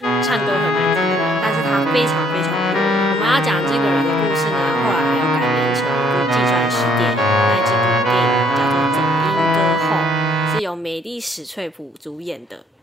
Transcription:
<<
  \new Staff \with { instrumentName = "Pipe organ" } { \time 3/4 \key gis \minor \tempo 4 = 68 gis'4 cis''4 b'4 | ais'2. | b'4 dis''4 cis''4 | b'2. | }
  \new Staff \with { instrumentName = "Pipe organ" } { \clef bass \time 3/4 \key gis \minor b,16 cis16 dis16 e16 fis16 e16 dis16 cis16 dis8 e16 fis16 | g8 dis8 cis8 e16 dis16 cis16 b,16 cis16 dis16 | b,8 cis8 b,8 ais,8 gis,8 ais,8 | b,8 cis8 dis8 e8 dis4 | }
>>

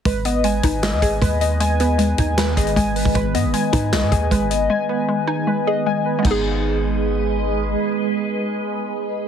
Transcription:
<<
  \new Staff \with { instrumentName = "Synth keys" } { \time 4/4 \key gis \minor \tempo 4 = 155 b'8 dis''8 gis''8 b'8 dis''8 gis''8 b'8 dis''8 | gis''8 b'4 gis''8 b'8 dis''8 gis''8 b'8 | b'8 dis''8 gis''8 b'8 dis''8 gis''8 b'8 dis''8 | gis''8 b'4 gis''8 b'8 dis''8 gis''8 b'8 |
<b dis' gis'>1~ | <b dis' gis'>1 | }
  \new Staff \with { instrumentName = "Ambient pad" } { \time 4/4 \key gis \minor <dis gis b>1~ | <dis gis b>1~ | <dis gis b>1~ | <dis gis b>1 |
<gis gis' b' dis''>1~ | <gis gis' b' dis''>1 | }
  \new Staff \with { instrumentName = "Synth pluck" } { \clef bass \time 4/4 \key gis \minor gis8 b8 gis8 dis'8 gis8 gis'8 gis4 | gis8 b8 gis8 dis'8 gis8 gis'8 gis4 | gis8 b8 gis8 dis'8 gis8 gis'8 gis4 | gis8 b8 gis8 dis'8 gis8 gis'8 gis4 |
<gis b dis' gis'>1~ | <gis b dis' gis'>1 | }
  \new Staff \with { instrumentName = "808-style bass" } { \clef bass \time 4/4 \key gis \minor gis,,4. gis,,8. dis,16 gis,,8 dis,4~ | dis,4. dis,4 gis,,8 gis,,8. gis,,16 | gis,,8 gis,16 gis,,16 r8 gis,8 b,,16 gis,16 dis,8 gis,,4 | r1 |
gis,,1 | r1 | }
  \new DrumStaff \with { instrumentName = "Drums" } \drummode { \time 4/4 <hh bd>8 hh8 hh8 <hh bd>8 <hc hh sn>8 <hh bd>8 <hh bd>8 hh8 | hh8 hh8 hh8 <hh bd>8 <hc hh sn>8 <hh bd>16 hh16 <hh bd>8 hho16 bd16 | <hh bd>8 hh8 hh8 <hh bd>8 <hc hh sn>8 <hh bd>8 <hh bd>8 hh8 | r4 r4 r4 r4 |
<cymc bd>4 r4 r4 r4 | r4 r4 r4 r4 | }
>>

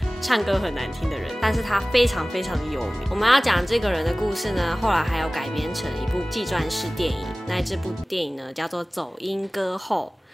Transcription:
<<
  \new Staff \with { instrumentName = "String section" } { \time 4/4 \key e \major \tempo 4 = 119 << { <gis' b''>1~ | <gis' b''>1 | <a' a''>1~ | <a' a''>1 | } \\ { <e'' fis''>1~ | <e'' fis''>1~ | <e'' fis''>1~ | <e'' fis''>1 | } >> }
  \new Staff \with { instrumentName = "Alto saxophone" } { \time 4/4 \key e \major fis'8. b'8. b'8 cis''8 b'4. | b'4 gis'4 gis'4 r4 | fis'8. b'8. b'8 c''8 b'4. | b'4 a'4 a'4 r4 | }
  \new Staff \with { instrumentName = "Analog polysynth" } { \time 4/4 \key e \major <gis b e' fis'>8 r16 <gis b e' fis'>8. <gis b e' fis'>8 r16 <gis b e' fis'>8 <gis b e' fis'>8 <gis b e' fis'>8. | <gis b e' fis'>8 r16 <gis b e' fis'>8. <gis b e' fis'>8 r16 <gis b e' fis'>8 <gis b e' fis'>8 <gis b e' fis'>8. | <a, a c' e' fis'>8 r16 <a, a c' e' fis'>8. <a, a c' e' fis'>8 r16 <a, a c' e' fis'>8 <a, a c' e' fis'>8 <a, a c' e' fis'>8. | <a, a c' e' fis'>8 r16 <a, a c' e' fis'>8. <a, a c' e' fis'>8 r16 <a, a c' e' fis'>16 <a, a c' e' a'>16 r8 <a, a c' e' a'>8. | }
  \new Staff \with { instrumentName = "Analog synth bass" } { \clef bass \time 4/4 \key e \major e,,16 e,,16 r16 e,,16 e,,16 e,,16 e,,16 e,,16 e,,16 e,,16 r16 e,16 e,,16 e,,16 b,,16 e,,16 | e,,16 e,,16 r16 e,,16 e,,16 e,,16 e,,16 e,,16 e,,16 e,,16 r16 e,16 e,,16 e,,16 b,,16 e,,16 | a,,16 a,,16 r16 a,,16 a,,16 a,,16 a,,16 a,,16 a,,16 a,,16 r16 a,16 a,,16 a,,16 fis,,16 a,,16 | a,,16 a,,16 r16 a,,16 a,,16 a,,16 a,,16 a,,16 a,,16 a,,16 r16 a,16 a,16 e,16 a,16 e,16 | }
  \new DrumStaff \with { instrumentName = "Drums" } \drummode { \time 4/4 <cymc hh bd>16 hh16 hh16 hh16 <hh bd sn>16 hh16 hh16 hh16 <hh bd>16 hh16 hh16 hh16 <hh bd sn>16 <hh sn>16 hh16 hh16 | <hh bd>16 hh16 hh16 hh16 <hh bd sn>16 hh16 hh16 hh16 <hh bd>16 <hh sn>16 hh16 hh16 <hh bd sn>16 hh16 hh16 hh16 | <hh bd>16 hh16 hh16 hh16 <hh bd sn>16 hh16 hh16 hh16 <hh bd>16 hh16 hh16 hh16 <hh bd sn>16 <hh sn>16 hh16 hh16 | <hh bd>16 hh16 hh16 hh16 <hh bd sn>16 hh16 hh16 hh16 <hh bd>16 <hh sn>16 hh16 hh16 <hh bd sn>16 hh16 hh16 hh16 | }
>>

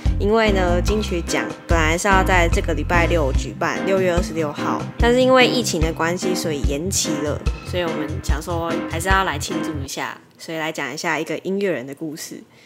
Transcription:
<<
  \new Staff \with { instrumentName = "Clean electric guitar" } { \time 4/4 \key f \mixolydian \tempo 4 = 73 r8 <c' ees' a' c''>8 r8 <c' ees' a' c''>8 r8 <c' ees' a' c''>8 r8 <c' ees' a' c''>8 | r8 <bes ees' g' c''>8 r8 <bes ees' g' c''>8 r8 <bes ees' g' c''>8 r8 <bes ees' g' c''>8 | r8 <c' ees' a' c''>8 r8 <c' ees' a' c''>8 r8 <c' ees' a' c''>8 r8 <c' ees' a' c''>8 | }
  \new Staff \with { instrumentName = "Tonewheel organ" } { \time 4/4 \key f \mixolydian r1 | r8 <bes c' ees'>8 r8 <bes c' ees'>8 r8 <bes c' ees'>8 r8 <bes c' ees'>8 | r8 <a ees' f'>8 r8 <a ees' f'>8 r8 <a ees' f'>8 r8 <a ees' f'>8 | }
  \new Staff \with { instrumentName = "Tonewheel organ" } { \clef bass \time 4/4 \key f \mixolydian r1 | r16 <c g>16 r16 <c g>16 r16 <c g>16 r16 <c g>16 r16 <c g>16 r16 <c g>16 r16 <c g>16 r16 <c g>16 | r16 <f, c>16 r16 <f, c>16 r16 <f, c>16 r16 <f, c>16 r16 <f, c>16 r16 <f, c>16 r16 <f, c>16 r16 <f, c>16 | }
  \new Staff \with { instrumentName = "Clean electric guitar" } { \clef bass \time 4/4 \key f \mixolydian f,16 r16 a,16 a,16 c8 r8 f,16 r16 a,16 g,16 f,8 bes,8 | c8 r16 bes,16 a,8 bes,8 ees8 d16 r16 c8 r8 | f,16 r2. r8. | }
  \new Staff \with { instrumentName = "Fingered electric bass" } { \clef bass \time 4/4 \key f \mixolydian f,,16 r16 a,,16 a,,16 c,8 r8 f,,16 r16 a,,16 g,,16 f,,8 bes,,8 | r1 | r1 | }
  \new DrumStaff \with { instrumentName = "Drums" } \drummode { \time 4/4 <hh bd>8 hh16 hh16 <hh bd ss>16 hh16 hh16 <hh ss>16 <hh bd>16 hh16 hh16 hh16 <hh bd ss>8 hho8 | <hh bd>8 hh16 hh16 <hh bd ss>16 hh16 hh16 <hh ss>16 <hh bd>16 hh16 hh16 hh16 <hh bd ss>8 hh8 | <hh bd>8 hh16 hh16 <hh bd ss>16 hh16 hh16 hh16 <hh bd>16 hh16 <hh ss>16 hh16 <hh bd ss>8 hh8 | }
>>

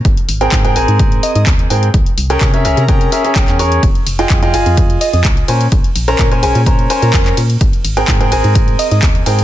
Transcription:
<<
  \new Staff \with { instrumentName = "Soft synth lead" } { \time 4/4 \key aes \major \tempo 4 = 127 r2 r8 ees''16 ees''16 r4 | r8. bes'8 r8 bes'4. r8. | r2 r8 ees''16 ees''16 r4 | r8. bes'8 r16 aes'8 r8. bes'8. r8 |
r2 r8 ees''16 ees''16 r4 | }
  \new Staff \with { instrumentName = "Grand piano" } { \time 4/4 \key aes \major r8. <c' aes' bes' g''>8 <c' aes' bes' g''>16 <c' aes' bes' aes''>2 <c' aes' bes' g''>16 r16 | r8. <des' aes' bes' g''>8 <des' aes' bes' e''>16 <des' aes' bes' e''>16 r16 <des' aes' bes' g''>8 <des' aes' bes' e''>16 <des' aes' bes' e''>16 <aes' bes' g''>8 <des' aes' bes' des''>8 | r8. <f' aes' ees'' g''>8 <f' aes' ees'' g''>16 <f' aes' ees'' aes''>2 <des' bes' c'' aes''>16 r16 | r8. <des' bes' c'' bes''>8 <des' bes' c'' aes''>16 <des' bes' c'' aes''>16 r16 <des' bes' c'' bes''>8 <des' bes' c'' aes''>8 <des' bes' c''>8 r8 |
r8. <c' aes' bes' g''>8 <c' aes' bes' g''>16 <c' aes' bes' aes''>2 <c' aes' bes' g''>16 r16 | }
  \new Staff \with { instrumentName = "FM bass" } { \clef bass \time 4/4 \key aes \major aes,,16 r16 aes,,8 aes,8 aes,,16 aes,8. r16 aes,16 ees,8 aes,8 | c,16 r16 c,8 c8 c,16 c8. r8 bes,,16 e,8. | f,,16 r16 f,,8 f,8 f,,16 f,8. r16 f,16 r8 bes,8 | bes,,16 r16 bes,,8 bes,8 bes,,16 bes,8. r16 bes,16 r8 bes,8 |
aes,,16 r16 aes,,8 aes,8 aes,,16 aes,8. r16 aes,16 ees,8 aes,8 | }
  \new DrumStaff \with { instrumentName = "Drums" } \drummode { \time 4/4 <hh bd>16 hh16 hho16 hh16 <hc hh bd>16 hh16 hho16 hh16 <hh bd>16 hh16 hho16 hh16 <hc hh bd>16 hh16 hho16 hh16 | <hh bd>16 hh16 hho16 hh16 <hc hh bd>16 hh16 hho16 hh16 <hh bd>16 hh16 hho16 hh16 <hc hh bd>16 <hc hh>16 hho16 hh16 | <hh bd cymr>16 hh16 <hho cymr>16 hh16 <hc hh bd cymr>16 hh16 <hho cymr>16 hh16 <hh bd cymr>16 hh16 <hho cymr>16 hh16 <hc hh bd cymr>16 hh16 <hho cymr>16 hh16 | <hh bd cymr>16 hh16 <hho cymr>16 hh16 <hc hh bd cymr>16 hh16 <hho cymr>16 hh16 <hh bd cymr>16 hh16 <hho cymr>16 hh16 <hc hh bd cymr>16 <hc hh>16 <hho cymr>16 hh16 |
<hh bd cymr>16 hh16 <hho cymr>16 hh16 <hc hh bd cymr>16 hh16 <hho cymr>16 hh16 <hh bd cymr>16 hh16 <hho cymr>16 hh16 <hc hh bd cymr>16 hh16 <hho cymr>16 hh16 | }
>>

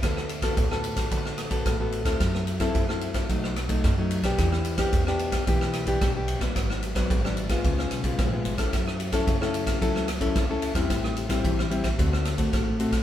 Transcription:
<<
  \new Staff \with { instrumentName = "Nylon-string guitar" } { \time 4/4 \key d \major \tempo 4 = 110 << { <b fis' a'>8 r16 <b fis' a'>8 <b fis' a'>8. <b fis' a'>8. <b fis' a'>8 <b fis' a'>8 <c' e' a'>16~ | <c' e' a'>8. <c' e' a'>8 <c' e' a'>8. <fis a dis'>8 r16 <fis a dis'>8 <fis a dis'>8 <b d' g'>16~ | <b d' g'>8. <b d' g'>8 <b d' g'>8. <b d' g'>8. <b d' g'>8 <b d' g'>8 <fis b d'>16~ | <fis b d'>8. <fis b d'>8 <fis b d'>8 <gis b f'>4 <gis b eis'>8 <gis b eis'>8 <cis' e' a'>16~ |
<cis' e' a'>8. <cis' e' a'>8 <cis' e' a'>8. <cis' e' a'>8 r16 <cis' e' a'>8 <cis' e' a'>8 <g c' e'>16~ | <g c' e'>8. <g c' e'>8. <g c' e'>16 r16 <a c' fis'>8. <a c' fis'>8. <a c' fis'>16 r16 | } \\ { d4 a,4 d4 a,4 | fis4 fis4 b,4 fis,4 | e4 b,4 e4 b,4 | gis,4 gis,4 cis4 gis,4 |
fis4 cis4 fis4 cis4 | a,4 e4 d4 a,4 | } >> }
  \new Staff \with { instrumentName = "Upright bass" } { \clef bass \time 4/4 \key d \major d,4 d,4 a,,4 a,,8. d,16 | fis,4 fis,4 b,,4 fis,8. b,,16 | e,4 e,4 b,,4 b,,8. a,,16 | gis,,4 gis,,4 cis,8 b,,8 bes,,8 gis,,8 |
fis,4 fis,4 cis,4 cis,8. e,16 | a,,4 a,,4 d,4 a,,8. a,,16 | }
  \new DrumStaff \with { instrumentName = "Drums" } \drummode { \time 4/4 <bd cymr ss>16 ss16 cymr16 <bd cymr ss>16 <bd cymr>16 ss16 cymr16 <bd cymr ss>16 <bd cymr>16 ss16 <cymr ss>16 <bd cymr>16 <bd cymr ss>8 cymr16 <bd cymr ss>16 | <bd cymr ss>16 ss16 cymr16 <bd cymr ss>16 <bd cymr>16 ss16 cymr16 <bd cymr ss>16 <bd cymr>16 ss16 <cymr ss>16 <bd cymr>16 <bd cymr ss>8 cymr16 <bd cymr ss>16 | <bd cymr ss>16 ss16 cymr16 <bd cymr ss>16 <bd cymr>16 ss16 cymr16 <bd cymr ss>16 <bd cymr>16 ss16 <cymr ss>16 <bd cymr>16 <bd cymr ss>8 cymr16 <bd cymr ss>16 | <bd cymr ss>16 ss16 cymr16 <bd cymr ss>16 <bd cymr>16 ss16 cymr16 <bd cymr ss>16 <bd cymr>16 ss16 <cymr ss>16 <bd cymr>16 <bd cymr ss>8 cymr16 <bd cymr ss>16 |
<bd cymr ss>16 ss16 cymr16 <bd cymr ss>16 <bd cymr>16 ss16 cymr16 <bd cymr ss>16 <bd cymr>16 ss16 <cymr ss>16 <bd cymr>16 <bd cymr ss>8 cymr16 <bd cymr ss>16 | <bd cymr ss>16 ss16 cymr16 <bd cymr ss>16 <bd cymr>16 ss16 cymr16 <bd cymr ss>16 <bd cymr>16 ss16 <cymr ss>16 <bd cymr>16 <bd cymr ss>8 cymr16 <bd cymr ss>16 | }
>>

